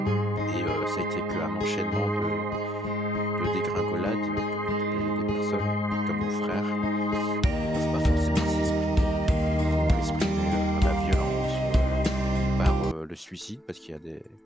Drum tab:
RD |------|------|------|------|
SD |------|------|------|------|
BD |------|------|------|------|

RD |xxxxxx|xxxxxx|xxxxxx|
SD |---o--|---o--|---o--|
BD |o-o--o|o-o--o|o-o--o|